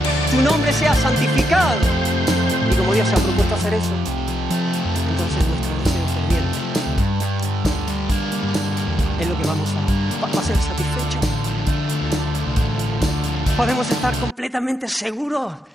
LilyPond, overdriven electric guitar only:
\new Staff \with { instrumentName = "Overdriven electric guitar" } { \clef bass \time 4/4 \key f \mixolydian \tempo 4 = 134 <d f a d'>8 <f a d'>8 <d f a d'>8 <f a d'>8 <d f a d'>8 <d f a d'>8 <d f a d'>8 <f a d'>8 | <f, c f a c'>8 <f a c'>8 <f, c f a c'>8 <f a c'>8 <c f a c'>8 <f, c f a c'>8 <c f a c'>8 <f a c'>8 | f,8 c8 c8 f8 a8 f8 c8 f8 | f,8 c8 c8 f8 a8 f8 c8 g,8 |
g,8 d8 d8 g8 bes8 g8 d8 g8 | g,8 d8 d8 g8 bes8 g8 d8 d8 | d8 f8 d8 f8 a8 f8 d8 f8 | d8 f8 d8 f8 a8 f8 d8 f8 | }